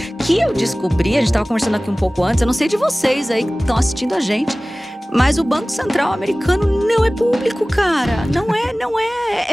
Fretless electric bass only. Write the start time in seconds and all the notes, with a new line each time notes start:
0.03 muted fretless electric bass stroke
0.19 A#1
0.55 C3
0.91 A#1
1.10 A#2
1.27 A#2
1.46 muted fretless electric bass stroke
1.62 G2
2.17 C2
8.05 F1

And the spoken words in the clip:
Que eu descobri, a gente estava conversando aqui um pouco antes, eu não sei de vocês aí que estão assistindo a gente, mas o Banco Central americano não é público, cara. Não é, não é.